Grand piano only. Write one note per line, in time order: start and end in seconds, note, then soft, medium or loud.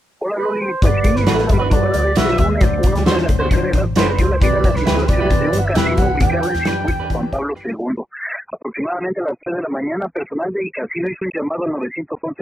0.82 1.09 G3 medium
0.82 1.09 F#4 medium
0.82 1.09 B4 medium
1.27 1.54 G3 medium
1.27 1.54 F#4 medium
1.27 1.54 A4 medium
1.72 1.98 G3 medium
1.72 1.99 F#4 medium
1.72 1.99 B4 medium
2.17 2.43 G3 medium
2.17 2.44 F#4 medium
2.17 2.44 B4 medium
2.62 2.88 F#3 medium
2.62 2.89 D4 medium
2.62 2.89 C5 medium
3.07 3.33 F#3 medium
3.07 3.34 D4 medium
3.07 3.34 C5 medium
3.51 3.78 F#3 medium
3.51 3.78 D4 medium
3.51 3.79 C5 medium
3.96 4.23 F#3 medium
3.96 4.23 D4 medium
3.96 4.23 C5 medium
4.41 4.68 E3 medium
4.41 4.68 C4 medium
4.41 4.68 B4 medium
4.86 5.13 E3 medium
4.86 5.13 C4 medium
4.86 5.13 B4 medium
5.31 5.58 E3 medium
5.31 5.58 C4 medium
5.31 5.58 B4 medium
5.76 6.02 E3 medium
5.76 6.03 C4 medium
5.76 6.03 B4 medium
6.20 6.47 E3 medium
6.20 6.48 D4 medium
6.20 6.48 G4 medium
6.65 6.92 E3 medium
6.65 6.92 D4 medium
6.65 6.93 G4 medium
7.10 7.37 E3 medium
7.10 7.37 D4 medium
7.10 7.38 G4 medium
7.55 7.82 E3 medium
7.55 7.82 D4 medium
7.55 7.82 G4 medium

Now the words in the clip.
Hola Loli, pues sí, fue la madrugada de este lunes. Un hombre de la tercera edad perdió la vida en las instalaciones de un casino ubicado en Circuito Juan Pablo II. Aproximadamente a las 3 de la mañana, personal de casino hizo un llamado al 911